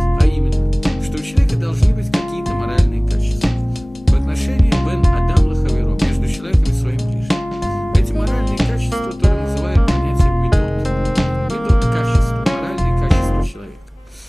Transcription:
0.00 0.15 E1 medium
0.00 0.21 G#3 medium
0.00 0.20 C#4 medium
0.00 0.22 F4 medium
0.20 0.75 F1 loud
0.20 1.50 D#3 medium
0.20 kick loud
0.20 closed hi-hat loud
0.52 1.49 G#3 medium
0.52 closed hi-hat medium
0.73 closed hi-hat medium
0.83 1.12 F1 loud
0.83 1.49 C4 medium
0.83 snare loud
0.83 closed hi-hat loud
1.17 closed hi-hat medium
1.37 kick medium
1.37 closed hi-hat soft
1.49 2.04 A#1 loud
1.49 2.79 C#3 medium
1.49 closed hi-hat medium
1.82 2.79 G#3 medium
1.82 kick medium
1.82 closed hi-hat medium
2.14 2.45 F4 medium
2.14 snare loud
2.14 closed hi-hat medium
2.46 2.74 G1 medium
2.46 2.78 F4 medium
2.46 closed hi-hat medium
2.77 3.33 G#1 loud
2.77 4.07 A#2 medium
2.77 kick loud
2.77 closed hi-hat loud
3.11 4.08 G#3 medium
3.11 closed hi-hat medium
3.31 closed hi-hat medium
3.41 3.71 A#1 loud
3.41 4.08 C4 medium
3.41 snare loud
3.41 closed hi-hat loud
3.76 closed hi-hat medium
3.95 closed hi-hat soft
4.07 4.63 C#2 loud
4.07 5.37 C#4 medium
4.07 kick medium
4.07 closed hi-hat medium
4.40 5.37 G#3 medium
4.40 closed hi-hat medium
4.59 kick medium
4.72 5.00 C2 medium
4.72 5.03 F4 medium
4.72 snare loud
4.72 closed hi-hat medium
5.03 5.31 E1 medium
5.03 5.37 F4 medium
5.03 kick medium
5.03 closed hi-hat medium
5.37 5.91 F1 loud
5.37 6.66 D#3 medium
5.37 kick loud
5.37 closed hi-hat loud
5.69 6.66 G#3 medium
5.69 closed hi-hat medium
5.99 6.29 F1 loud
5.99 6.66 C4 medium
5.99 snare loud
5.99 closed hi-hat loud
6.34 closed hi-hat medium
6.53 kick medium
6.53 closed hi-hat soft
6.65 7.21 A#1 loud
6.65 7.95 C#3 medium
6.65 closed hi-hat medium
6.98 7.95 G#3 medium
6.98 closed hi-hat medium
7.30 7.61 F4 medium
7.30 snare loud
7.30 closed hi-hat medium
7.51 snare soft
7.62 7.90 G1 medium
7.62 7.95 F4 medium
7.62 closed hi-hat medium
7.93 8.50 G#1 loud
7.93 9.23 A#2 medium
7.93 kick loud
7.93 closed hi-hat loud
8.15 8.26 D#4 medium
8.27 9.24 G#3 medium
8.27 8.56 C4 medium
8.27 closed hi-hat medium
8.47 closed hi-hat medium
8.57 8.87 A#1 loud
8.57 9.24 C4 medium
8.57 snare loud
8.57 closed hi-hat medium
8.92 9.10 A#3 medium
8.92 closed hi-hat medium
9.11 closed hi-hat soft
9.23 9.79 C#2 loud
9.23 9.73 G#3 medium
9.23 10.52 C#4 medium
9.23 kick medium
9.23 closed hi-hat medium
9.56 10.53 G#3 medium
9.56 closed hi-hat medium
9.75 9.87 A#3 medium
9.75 kick medium
9.88 10.16 C2 loud
9.88 10.19 F4 loud
9.88 snare loud
9.88 closed hi-hat medium
10.20 10.47 E1 loud
10.20 10.53 F4 medium
10.20 kick medium
10.20 closed hi-hat medium
10.52 11.08 F1 loud
10.52 11.82 D#3 medium
10.52 10.81 G#3 loud
10.52 kick loud
10.52 closed hi-hat loud
10.85 11.82 G#3 medium
10.85 11.46 C4 medium
10.85 closed hi-hat medium
11.05 closed hi-hat medium
11.15 11.45 F1 loud
11.15 11.82 C4 medium
11.15 snare loud
11.15 closed hi-hat loud
11.50 12.43 A#3 medium
11.50 closed hi-hat medium
11.69 kick loud
11.69 closed hi-hat soft
11.82 12.37 A#1 loud
11.82 13.11 C#3 medium
11.82 closed hi-hat medium
12.14 13.10 G#3 medium
12.14 kick loud
12.14 closed hi-hat medium
12.46 12.75 C#4 medium
12.46 12.77 F4 medium
12.46 snare loud
12.46 closed hi-hat medium
12.78 13.06 E1 medium
12.78 13.09 F4 medium
12.78 closed hi-hat medium
13.11 13.41 F1 loud
13.11 13.41 D#3 medium
13.11 13.41 G#3 medium
13.11 13.41 C4 medium
13.11 13.41 F4 medium
13.11 kick loud
13.11 snare loud

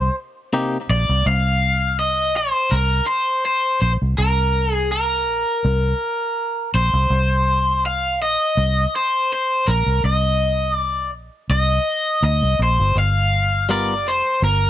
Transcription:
0.00 0.15 C5 loud
0.53 0.76 C3 medium
0.53 0.77 A#3 medium
0.53 0.77 D#4 medium
0.53 0.77 G4 medium
0.89 1.05 A#1 medium
0.89 1.24 D5 medium
1.09 1.22 C2 medium
1.26 2.35 C2 loud
1.26 1.99 F5 medium
1.99 2.33 D#5 loud
2.35 2.51 A#1 medium
2.35 2.74 C5 medium
2.71 3.00 C2 medium
2.71 3.06 A#4 medium
3.07 3.44 C5 medium
3.45 3.80 C5 medium
3.82 3.97 A#1 medium
3.82 3.92 C5 medium
4.02 4.14 C2 medium
4.18 5.28 C2 medium
4.18 4.74 A#4 medium
4.74 4.91 G#4 medium
4.92 6.70 A#4 medium
5.28 5.43 A#1 medium
5.65 5.92 C2 medium
6.74 6.89 A#1 medium
6.74 7.85 C5 medium
6.94 7.06 C2 medium
7.10 8.21 C2 medium
7.86 8.19 F5 medium
8.21 8.36 A#1 medium
8.21 8.95 D#5 medium
8.57 8.85 C2 loud
8.96 9.32 C5 medium
9.33 9.69 C5 medium
9.68 9.82 A#1 medium
9.68 10.01 A#4 medium
9.86 9.99 C2 medium
10.04 11.13 C2 medium
10.04 10.75 D#5 medium
10.75 11.10 D5 medium
11.13 11.28 A#1 medium
11.49 11.78 C2 medium
11.49 12.23 D#5 loud
12.23 12.41 D2 medium
12.23 12.58 D#5 loud
12.42 12.58 C2 medium
12.59 12.78 A#1 medium
12.59 12.98 C5 medium
12.79 12.95 G1 medium
12.95 14.06 G1 medium
12.95 13.71 F5 loud
13.69 13.93 G3 medium
13.69 13.93 B3 medium
13.69 13.94 F4 medium
13.69 13.94 A#4 medium
13.69 14.09 D5 loud
14.06 14.21 F1 medium
14.06 14.44 C5 medium
14.42 14.69 G1 loud
14.42 14.69 A#4 medium

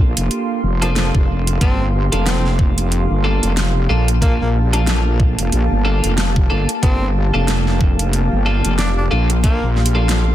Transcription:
0.00 0.14 A#1 medium
0.00 0.60 A#3 medium
0.00 10.35 A#3 medium
0.00 0.60 D4 medium
0.00 0.60 F4 medium
0.00 10.35 G4 medium
0.00 0.60 A4 medium
0.00 10.35 F5 medium
0.00 3.89 C6 medium
0.17 0.29 F1 medium
0.17 closed hi-hat medium
0.31 closed hi-hat soft
0.63 1.12 F1 loud
0.82 0.91 F3 medium
0.82 1.58 A#3 medium
0.82 1.58 D4 medium
0.82 1.58 F4 medium
0.82 1.58 A4 medium
0.82 closed hi-hat medium
0.96 1.08 F3 medium
0.96 snare loud
0.96 closed hi-hat soft
1.15 1.59 F1 medium
1.15 kick loud
1.47 closed hi-hat medium
1.61 2.09 G1 medium
1.61 1.80 A#3 medium
1.61 1.86 C4 medium
1.61 1.80 D4 medium
1.61 1.80 F4 medium
1.61 1.80 A4 medium
1.61 kick loud
1.61 closed hi-hat soft
2.12 3.07 F1 medium
2.12 3.21 A#3 medium
2.12 3.21 D4 medium
2.12 3.21 F4 medium
2.12 3.21 A4 medium
2.12 closed hi-hat medium
2.26 2.51 C4 medium
2.26 snare loud
2.26 closed hi-hat soft
2.45 snare soft
2.59 kick loud
2.78 closed hi-hat medium
2.92 closed hi-hat soft
3.10 3.40 G1 medium
3.24 3.51 A#3 medium
3.24 3.52 D4 medium
3.24 3.52 F4 medium
3.24 3.51 A4 loud
3.43 3.87 F1 loud
3.43 closed hi-hat medium
3.57 snare loud
3.57 closed hi-hat soft
3.87 4.38 A#1 loud
3.87 4.08 A#3 medium
3.87 4.08 D4 medium
3.87 4.08 F4 medium
3.87 4.08 A4 medium
3.87 9.11 A5 medium
4.08 closed hi-hat medium
4.22 4.41 A#3 medium
4.22 4.34 A#3 medium
4.22 4.41 D4 medium
4.22 4.41 F4 medium
4.22 4.41 A4 medium
4.22 kick loud
4.22 closed hi-hat soft
4.41 5.36 A#1 loud
4.41 4.50 A#3 medium
4.73 5.82 A#3 medium
4.73 5.82 D4 medium
4.73 5.82 F4 medium
4.73 5.82 A4 medium
4.73 closed hi-hat medium
4.87 snare loud
4.87 closed hi-hat soft
5.20 kick loud
5.38 5.50 F1 medium
5.38 closed hi-hat medium
5.52 5.68 A#1 loud
5.52 closed hi-hat soft
5.71 6.01 G1 medium
5.85 6.12 A#3 medium
5.85 6.12 D4 medium
5.85 6.12 F4 medium
5.85 6.12 A4 loud
6.04 6.48 F1 loud
6.04 closed hi-hat medium
6.18 snare loud
6.18 closed hi-hat soft
6.36 kick loud
6.50 6.66 G1 loud
6.50 6.69 A#3 medium
6.50 6.69 D4 medium
6.50 6.69 F4 medium
6.50 6.69 A4 loud
6.69 closed hi-hat medium
6.83 7.31 G1 medium
6.83 7.02 A#3 medium
6.83 7.07 C4 medium
6.83 7.02 D4 medium
6.83 7.02 F4 medium
6.83 7.02 A4 medium
6.83 kick loud
6.83 closed hi-hat medium
7.34 8.29 F1 loud
7.34 8.43 A#3 medium
7.34 8.43 D4 medium
7.34 8.43 F4 medium
7.34 8.43 A4 medium
7.48 snare loud
7.48 closed hi-hat medium
7.67 snare soft
7.81 kick medium
7.99 closed hi-hat medium
8.13 closed hi-hat soft
8.32 8.62 G1 medium
8.46 8.73 A#3 medium
8.46 8.73 D4 medium
8.46 8.73 F4 medium
8.46 8.73 A4 loud
8.65 9.09 F1 loud
8.65 closed hi-hat medium
8.79 8.91 D4 medium
8.79 snare loud
8.79 closed hi-hat soft
8.97 9.06 D4 medium
9.08 9.60 A#1 medium
9.08 9.30 A#3 medium
9.08 9.30 D4 medium
9.08 9.30 F4 medium
9.08 9.30 A4 loud
9.08 10.35 C6 medium
9.30 closed hi-hat medium
9.43 9.68 A#3 medium
9.43 9.63 A#3 medium
9.43 9.63 D4 medium
9.43 9.63 F4 medium
9.43 9.63 A4 medium
9.43 kick loud
9.43 closed hi-hat medium
9.63 10.35 A#1 loud
9.76 snare soft
9.86 closed hi-hat medium
9.95 10.35 A#3 medium
9.95 10.35 D4 medium
9.95 10.35 F4 medium
9.95 10.35 A4 medium
10.09 snare loud
10.09 closed hi-hat medium

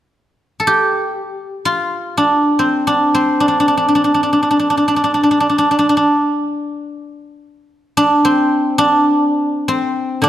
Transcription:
0.60 2.79 A4 soft
0.67 3.03 G4 medium
1.65 4.18 F4 medium
2.17 2.87 D4 medium
2.59 3.14 C4 soft
2.87 3.40 D4 medium
3.15 6.15 C4 soft
3.40 3.48 D4 soft
3.48 3.59 D4 soft
3.60 3.67 D4 soft
3.68 3.77 D4 soft
3.77 3.88 D4 soft
3.88 3.95 D4 soft
3.95 4.04 D4 soft
4.04 4.14 D4 soft
4.14 4.23 D4 soft
4.23 4.32 D4 soft
4.33 4.42 D4 soft
4.43 4.50 D4 soft
4.51 4.59 D4 soft
4.59 4.70 D4 soft
4.70 4.77 D4 soft
4.77 4.87 D4 soft
4.88 4.96 D4 soft
4.96 5.03 D4 soft
5.04 5.14 D4 soft
5.14 5.23 D4 soft
5.23 5.31 D4 soft
5.31 5.40 D4 soft
5.40 5.49 D4 soft
5.49 5.58 D4 soft
5.58 5.70 D4 soft
5.71 5.78 D4 soft
5.79 5.89 D4 soft
5.89 5.96 D4 soft
5.97 7.97 D4 soft
7.97 8.78 D4 medium
8.25 9.68 C4 medium
8.78 10.23 D4 medium
9.68 10.29 C4 medium
10.22 10.29 D3 soft
10.22 10.29 D4 medium

